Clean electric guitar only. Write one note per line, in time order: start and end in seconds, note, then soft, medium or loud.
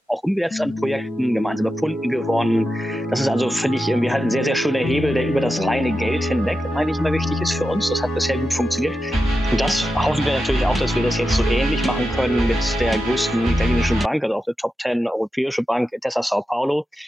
0.50 2.65 A3 medium
0.77 1.31 E4 soft
1.04 2.12 G#4 medium
1.32 1.85 E4 soft
1.59 3.74 C#4 soft
1.85 2.39 E4 soft
2.13 3.20 G#4 medium
2.39 2.92 E4 soft
2.66 4.82 A3 medium
2.93 3.48 E4 medium
3.21 4.28 G#4 medium
3.48 4.01 E4 soft
3.75 4.88 C#4 soft
4.02 4.56 E4 medium
4.29 5.13 G#4 medium
4.56 5.09 E4 medium
4.83 6.98 E3 medium
5.10 5.63 D4 medium
5.37 6.44 G#4 medium
5.64 6.16 D4 soft
5.91 8.05 B3 soft
6.17 6.70 D4 soft
6.44 7.52 G#4 medium
6.71 7.24 D4 medium
6.99 9.14 E3 medium
7.25 7.78 D4 medium
7.52 8.60 G#4 medium
7.79 8.32 D4 soft
8.06 9.20 B3 medium
8.33 8.86 D4 medium
8.60 9.40 G#4 medium
8.87 9.20 D4 medium
9.14 11.29 A3 medium
9.41 9.95 G#4 medium
9.68 11.84 C#5 medium
9.95 10.49 G#4 medium
10.23 10.76 E4 medium
10.49 11.03 G#4 soft
10.76 12.39 E4 medium
11.04 11.57 G#4 medium
11.31 13.47 A3 medium
11.58 12.12 G#4 medium
11.85 13.52 C#5 medium
12.13 12.67 G#4 medium
12.39 12.93 E4 medium
12.67 13.21 G#4 medium
12.93 14.04 E4 medium
13.21 13.75 G#4 medium
13.47 14.05 E3 medium
13.75 14.05 G#4 medium
14.01 14.05 D5 medium